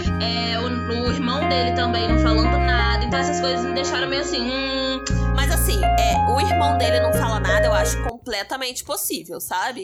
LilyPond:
<<
  \new Staff \with { instrumentName = "Clean electric guitar" } { \time 12/8 \key f \minor \tempo 4. = 59 r2 f'4 ees'8 f'8 aes'8 f'4.~ | f'8 r2 f''8 aes''8 f''8 ees''8 bes'8 ees''8 bes'8 | }
  \new Staff \with { instrumentName = "Tonewheel organ" } { \time 12/8 \key f \minor <ees' aes' g''>1. | <c' des' aes'>1. | }
  \new Staff \with { instrumentName = "Upright bass" } { \clef bass \time 12/8 \key f \minor f,4. f,4. c,4. f,4. | bes,,4. bes,,4. f,4. bes,,4. | }
>>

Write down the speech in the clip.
É, o, o irmão dele também não falando nada. Então essas coisas me deixaram meio assim, hum. Mas assim, é, o irmão dele não fala nada, eu acho completamente possível, sabe?